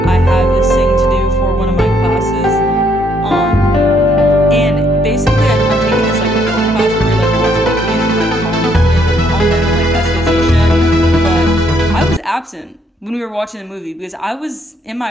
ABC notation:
X:1
M:4/4
L:1/16
Q:1/4=138
K:Am
V:1 name="Supersaw synth"
z16 | z16 | z16 | g A A A e A A e A A A f A z A A |
a A A A g A A g A A A g A z A A | ^g B B B e B B e B B B f B z B B | ^g B B B e B B g B B B b B z B B |]
V:2 name="Grand piano"
A2 c4 c8- c2 | A6 G8 F2- | F2 D4 D8- D2 | c6 B8 A2- |
A2 c4 B8- B2 | B6 ^G8 E2- | E2 E4 E8- E2 |]
V:3 name="Synth arpeggio sound"
z16 | z16 | z16 | A, A, A, G, A, A, C A, A, A, A, E A, A, A, A, |
A, A, A, E B, A,, A, A, A, C A, E B, A, A, B, | E, E, E, D, E, E, ^G, E, E, E, E, B, E, E, E, E, | E, E, E, B, E, E,, E, E, E, ^G, E, D, E G, D, E, |]
V:4 name="Analog synth bass" clef=bass
F,,,16 | A,,,16 | G,,,16 | A,,,16 |
A,,,16 | E,,,16 | E,,,16 |]